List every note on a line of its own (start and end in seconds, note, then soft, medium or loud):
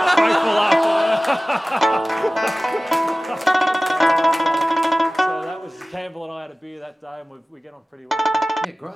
0.00 0.16 F#4 medium
0.17 0.68 E4 medium
0.71 1.50 E4 medium
1.81 2.64 A2 medium
1.81 2.62 A4 medium
2.10 3.47 E3 soft
2.36 4.57 A3 soft
2.62 4.87 B3 soft
2.62 2.76 G#4 medium
2.76 2.91 G4 medium
2.91 4.01 E4 soft
3.47 3.53 F#4 medium
3.54 3.60 F#4 medium
3.61 3.66 F#4 medium
3.67 3.73 F#4 medium
3.74 3.81 F#4 medium
3.82 3.88 F#4 soft
3.90 3.96 F#4 medium
4.00 7.52 E3 medium
4.00 4.08 E4 medium
4.09 4.16 E4 medium
4.18 4.23 E4 medium
4.24 4.30 E4 soft
4.33 4.38 E4 soft
4.40 4.45 E4 soft
4.46 4.52 E4 soft
4.54 4.60 E4 soft
4.61 4.67 E4 soft
4.70 4.75 E4 soft
4.76 4.83 E4 soft
4.84 4.91 E4 soft
4.92 4.98 E4 soft
5.00 5.06 E4 soft
5.19 6.04 F#4 medium
8.11 8.17 A4 medium
8.19 8.24 A4 medium
8.25 8.32 A4 medium
8.34 8.40 A4 medium
8.42 8.48 A4 medium
8.49 8.55 A4 soft
8.57 8.62 A4 soft